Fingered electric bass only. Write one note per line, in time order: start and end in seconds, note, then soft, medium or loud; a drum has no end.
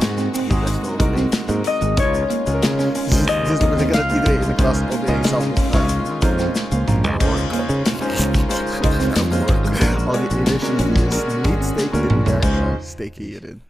0.02 0.27 G#2 loud
0.51 0.75 G#1 medium
1.00 1.24 C2 medium
1.33 muted fingered electric bass stroke soft
1.49 1.61 G#2 loud
1.82 1.99 G#1 medium
1.98 2.22 C#2 loud
2.47 2.59 C#2 medium
2.63 2.88 C#3 loud
3.11 3.27 C#2 medium
3.27 3.52 D#2 medium
3.61 3.94 D#2 medium
3.94 4.18 C#2 medium
4.26 4.51 C2 loud
4.58 4.83 C#2 loud
5.08 5.20 C#2 medium
5.25 5.49 C#3 medium
5.73 5.98 C#2 medium
6.22 6.47 F2 medium
6.72 6.84 C#2 loud
6.88 7.04 A#1 loud
7.04 7.16 C2 medium
7.20 7.45 C#2 loud
7.69 7.82 C#3 medium
8.19 8.43 C#2 medium
8.84 9.08 C#2 medium
9.16 9.41 F2 loud
9.49 9.73 G#1 loud
9.81 10.06 A#1 loud
10.31 10.55 A#1 medium
10.79 11.16 A#1 medium
11.45 11.69 G#1 medium
11.93 12.06 D2 medium
12.10 12.22 A#1 medium
12.26 12.39 B1 medium
12.43 12.73 C#2 loud